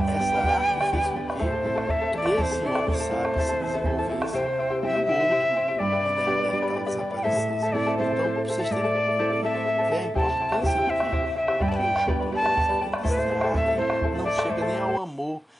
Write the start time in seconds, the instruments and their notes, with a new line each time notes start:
Already playing: nylon-string guitar G2
0.01 quena G5
0.07 charango G4 B4 D5 G5 B5
0.19 nylon-string guitar B3 D4 G4, charango B4 D5 G5 B5
0.32 charango B4 D5 B5
0.43 nylon-string guitar B3 D4 G4, charango G4 B4 D5 G5 B5, bombo low
0.56 charango B4 D5 B5
0.67 nylon-string guitar D3, charango B4 D5 G5 B5
0.80 charango G4 B4 D5 G5 B5, bombo rim
0.91 nylon-string guitar B3 D4 G4, charango B4 D5 G5 B5, bombo low
1.04 charango G4 B4 D5 G5 B5
1.14 nylon-string guitar B3 D4 G4, charango B4 D5 G5 B5
1.28 charango B4 D5 B5, bombo rim
1.39 nylon-string guitar A2, charango E4 A4 C5 E5 A5, quena C5, bombo low
1.52 charango E4 A4 A5
1.63 nylon-string guitar C4 E4 A4, charango E4 A4 E5 A5
1.75 charango E4 A4 C5 E5 A5, bombo rim
1.88 nylon-string guitar C4 E4 A4, charango E4 A4 E5 A5, quena E5, bombo low
2.01 charango E4 A4 C5 E5 A5
2.13 nylon-string guitar E2, charango E4 A4 E5 A5, quena D5
2.25 charango E4 A4 A5, bombo rim
2.37 nylon-string guitar C4 E4 A4, charango E4 A4 C5 E5 A5, bombo low
2.42 quena C5
2.51 charango E4 A4 A5
2.63 nylon-string guitar C4 E4 A4, charango E4 A4 E5 A5
2.67 quena D5
2.74 charango E4 A4 C5 E5 A5, bombo rim
2.86 nylon-string guitar A2, charango E4 A4 E5 A5, quena D5, bombo low
2.94 quena C5
2.99 charango E4 A4 C5 E5 A5, bombo rim
3.10 nylon-string guitar C4 E4 A4, charango E4 A4 E5 A5
3.24 charango E4 A4 A5, bombo rim
3.35 nylon-string guitar C4 E4 A4, charango E4 C5 A5, bombo low
3.39 charango A4 E5
3.49 charango E4 A4 A5, bombo rim
3.60 nylon-string guitar E2, charango E4 A4 E5 A5, bombo rim
3.74 charango E4 A4 C5 E5 A5
3.84 nylon-string guitar C4 E4 A4 E5, charango E4 A4 E5 A5, bombo rim, bombo low
3.97 charango E4 A4 C5 E5 A5, bombo rim
4.07 nylon-string guitar C4 E4 A4, charango E4 E5, bombo rim
4.11 charango A4 A5
4.22 charango E4 A4 A5, bombo rim
4.33 nylon-string guitar C3, charango E4 G4 C5 E5 G5, quena C5
4.46 charango E4 C5 G5
4.59 charango E4 C5 E5 G5
4.70 charango E4 G4 C5 E5 G5
4.82 nylon-string guitar C4 E4 G4, charango E4 C5 E5 G5, quena E5
4.95 charango E4 G4 C5 E5 G5
5.06 nylon-string guitar C4 E4 G4, charango E4 C5 E5 G5, quena E5
5.19 charango E4 C5 G5
5.31 charango E4 G4 C5 E5 G5
5.42 charango E4 C5 G5
5.55 charango E4 C5 E5 G5
5.68 charango E4 G4 C5 E5 G5
5.79 nylon-string guitar G2, charango B4 D5 G5 B5, quena D5
5.92 charango G4 B4 D5 G5 B5
6.04 charango B4 D5 G5 B5
6.17 charango B4 D5 B5
6.27 nylon-string guitar B3 D4 G4, charango G4 B4 D5 G5 B5
6.38 charango B4 D5 B5
6.49 nylon-string guitar B3, charango B4 D5 G5 B5
6.53 nylon-string guitar D4 G4
6.62 charango G4 B4 D5 G5 B5
6.76 charango B4 D5 G5 B5
6.86 charango G4 B4 D5 G5 B5
6.98 charango B4 D5 G5 B5
7.11 charango B4 D5 B5
7.17 quena G5
7.24 nylon-string guitar A2, charango E4 A4 C5 E5 A5, quena E5
7.36 charango E4 A4 A5
7.50 charango E4 A4 E5 A5
7.62 charango E4 A4 C5 E5 A5
7.72 nylon-string guitar C4 E4 A4, charango E4 A4 E5 A5, quena D5
7.86 charango E4 A4 C5 E5 A5
7.98 nylon-string guitar C4 E4 A4, charango E4 A4 E5 A5, quena C5
8.10 charango E4 A4 A5
8.24 charango E4 A4 C5 E5 A5
8.36 charango E4 A4 A5
8.47 charango E4 A4 E5, quena C5
8.51 charango A5
8.59 charango E4 A4 C5 E5 A5
8.64 quena E5
8.71 nylon-string guitar A2, charango E4 A4 E5 A5, quena D5
8.84 charango E4 A4 C5 E5 A5
8.96 charango E4 A4 E5 A5
9.07 charango E4 A4 A5
9.19 nylon-string guitar C4 E4 A4, charango E4 A4 C5 E5 A5
9.31 charango E4 A4 A5
9.42 nylon-string guitar C4 E4 A4, charango E4 A4 E5 A5, quena E5
9.55 charango E4 A4 C5 E5 A5
9.66 charango E4 A4 E5 A5
9.78 charango E4 A4 C5 E5 A5
9.90 charango E4 A4 E5 A5
10.03 charango E4 A4 A5
10.14 nylon-string guitar C3, charango E4 G4 C5 E5 G5, quena A5, bombo low
10.27 charango E4 C5 G5
10.40 charango E4 C5 E5 G5
10.52 charango E4 G4 C5 E5 G5, bombo rim
10.62 nylon-string guitar C4 E4 G4, charango E4 C5 E5 G5, quena G5, bombo low
10.77 charango E4 G4 C5 E5 G5
10.87 nylon-string guitar C4 E4 G4, charango E4 C5 E5 G5, quena E5
11.00 charango E4 C5 G5, bombo rim
11.12 charango E4 G4 C5 E5 G5, bombo low
11.24 charango E4 C5 G5
11.36 charango E4 C5 E5 G5, quena E5
11.47 charango E4 G4 C5 E5 G5, bombo rim
11.59 nylon-string guitar G2, charango B4 D5 G5 B5, quena G5, bombo low
11.69 charango G4 B4 D5 G5 B5, quena A5
11.76 quena G5
11.83 charango B4 D5 G5 B5
11.96 charango B4 D5 B5, bombo rim
12.07 nylon-string guitar B3 D4 G4, charango G4 B4 D5 G5 B5, bombo low
12.20 charango B4 D5 B5
12.31 nylon-string guitar B3 D4 G4, charango B4 D5 G5 B5
12.36 quena A5
12.44 charango G4 B4 D5 G5 B5, bombo rim
12.56 charango B4 D5 G5 B5, bombo low
12.69 charango G4 B4 D5 G5 B5
12.81 charango B4 D5 G5 B5
12.92 charango B4 D5 B5, bombo rim
13.03 nylon-string guitar A2, charango E4 A4 C5 E5 A5, bombo low
13.09 quena C5
13.17 charango E4 A4 A5
13.29 charango E4 A4 E5 A5
13.41 charango E4 A4 C5 E5 A5, bombo rim
13.53 nylon-string guitar C4 E4 A4, charango E4 A4 E5 A5, quena E5, bombo low
13.67 charango E4 A4 C5 E5 A5
13.77 nylon-string guitar C4 E4 A4, charango A4 E5, quena C5
13.81 charango E4 A5
13.90 charango E4 A4 A5, bombo rim
14.02 charango E4 A4 C5 E5 A5, bombo low
14.15 charango E4 A4 A5
14.25 charango E4 A4 E5 A5, quena D5
14.38 charango E4 A4 C5 E5 A5, bombo rim
14.49 nylon-string guitar A2, charango E4 A4 E5 A5, quena C5
14.62 charango E4 A4 C5 E5 A5
14.75 charango E4 A4 E5 A5
14.88 charango E4 A4 A5